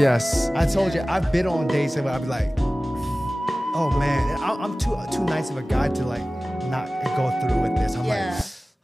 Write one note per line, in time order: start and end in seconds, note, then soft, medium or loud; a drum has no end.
0.00 2.54 C#3 medium
0.00 2.54 E3 medium
0.00 2.54 G#3 medium
0.00 0.23 B3 medium
0.00 2.54 B3 medium
0.00 0.23 C#4 medium
0.00 0.77 C#4 medium
0.00 0.24 E4 medium
0.00 0.25 G#4 medium
0.00 1.20 E5 loud
0.15 closed hi-hat soft
0.32 1.36 B3 medium
0.32 1.36 C#4 medium
0.32 1.37 E4 medium
0.32 kick medium
0.32 closed hi-hat medium
0.36 1.38 B4 loud
0.60 1.46 C#2 medium
0.60 kick medium
0.60 closed hi-hat soft
0.79 2.56 C#4 medium
0.79 closed hi-hat medium
1.07 closed hi-hat soft
1.22 2.54 D#5 medium
1.22 kick medium
1.22 closed hi-hat medium
1.48 2.47 B3 medium
1.48 2.48 D#4 medium
1.48 2.49 E4 medium
1.48 closed hi-hat soft
1.52 2.50 A#4 medium
1.69 cross-stick loud
1.69 closed hi-hat medium
1.93 closed hi-hat soft
2.13 2.38 C#2 medium
2.13 closed hi-hat medium
2.37 kick loud
2.37 closed hi-hat soft
2.57 3.25 B1 medium
2.57 8.41 F#3 medium
2.57 3.80 A#3 medium
2.57 5.68 A#3 medium
2.57 3.81 C#4 medium
2.57 5.68 D#4 medium
2.57 3.82 D#4 medium
2.57 4.78 B5 loud
2.57 kick loud
2.57 closed hi-hat medium
2.61 3.83 F#4 medium
2.84 closed hi-hat soft
3.03 closed hi-hat medium
3.29 closed hi-hat soft
3.47 cross-stick loud
3.47 closed hi-hat medium
3.73 closed hi-hat soft
3.90 4.33 A#1 medium
3.90 4.94 A#3 medium
3.90 4.95 C#4 medium
3.90 4.00 D4 medium
3.90 kick medium
3.90 closed hi-hat medium
3.95 4.96 G#4 medium
4.00 4.98 D#4 medium
4.19 kick medium
4.19 closed hi-hat soft
4.37 closed hi-hat medium
4.65 closed hi-hat soft
4.80 5.23 B1 medium
4.80 5.50 G#5 medium
4.80 kick medium
4.80 closed hi-hat medium
5.07 5.70 A#3 medium
5.07 5.71 C#4 medium
5.07 5.72 D#4 medium
5.07 closed hi-hat soft
5.12 5.73 F#4 medium
5.27 cross-stick loud
5.27 closed hi-hat medium
5.51 closed hi-hat soft
5.70 6.13 E2 loud
5.70 8.41 E3 medium
5.70 7.35 G#3 loud
5.70 7.36 B3 medium
5.70 8.41 C#4 medium
5.70 7.36 C#4 medium
5.70 8.41 F#4 medium
5.70 8.41 G#4 medium
5.70 kick loud
5.70 closed hi-hat medium
5.74 7.37 F#4 loud
5.95 closed hi-hat soft
6.15 6.58 E2 medium
6.15 8.41 F#5 loud
6.15 closed hi-hat medium
6.41 cross-stick soft
6.41 closed hi-hat medium
6.61 closed hi-hat medium
6.86 closed hi-hat soft
7.05 cross-stick loud
7.05 closed hi-hat medium
7.31 closed hi-hat soft
7.49 8.41 G#3 medium
7.49 8.41 B3 medium
7.49 8.41 C#4 medium
7.49 kick medium
7.49 closed hi-hat medium
7.54 8.41 E4 medium
7.76 8.41 E2 medium
7.76 kick medium
7.76 closed hi-hat medium
7.94 closed hi-hat medium
8.23 closed hi-hat soft
8.38 closed hi-hat medium